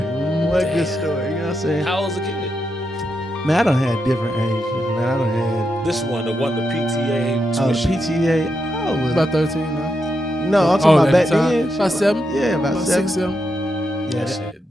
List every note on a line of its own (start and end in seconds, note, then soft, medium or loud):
0.00 3.83 G2 soft
0.00 3.86 G4 soft
0.00 3.83 A#4 soft
0.00 1.32 D#5 medium
1.30 1.83 F5 medium
1.81 2.84 G5 medium
2.85 3.37 A#5 medium
3.35 3.87 D6 medium
3.86 5.93 G#2 soft
3.86 7.92 F4 soft
3.86 5.92 C5 soft
3.86 4.90 C6 medium
4.89 5.42 A#5 medium
5.41 5.92 G#5 medium
5.91 7.95 A#2 soft
5.91 7.96 D5 soft
5.91 7.43 G5 medium
7.44 7.97 F5 medium
7.95 12.04 D#2 soft
7.95 12.04 D#4 soft
7.95 12.05 D#5 soft
7.95 9.50 G5 medium
9.50 10.03 G#5 soft
10.01 10.53 G5 medium
10.53 11.08 G#5 soft
11.06 11.58 G5 soft
12.08 13.12 D#2 soft
12.08 13.07 D#4 soft
12.08 13.07 C#5 soft
12.08 12.62 A#5 medium
12.60 13.15 G#5 soft
13.11 14.19 G2 soft
13.11 14.16 D#4 soft
13.11 14.15 C#5 soft
13.11 14.21 G5 medium
14.16 14.52 G#2 soft
14.16 14.52 D#4 soft
14.16 14.52 C5 soft
14.16 14.52 F5 soft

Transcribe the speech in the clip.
Mm, one damn. good story. You know what I'm saying? How was a kid? Man, I don't had different ages. Man, I don't had. This one, the one, the PTA Oh, the. PTA. How old was About thirteen now. No, I'm Oh, talking at about back the time? then. About Shit, like- seven? Yeah, about, About seven. six, seven. Yeah, That that, shit.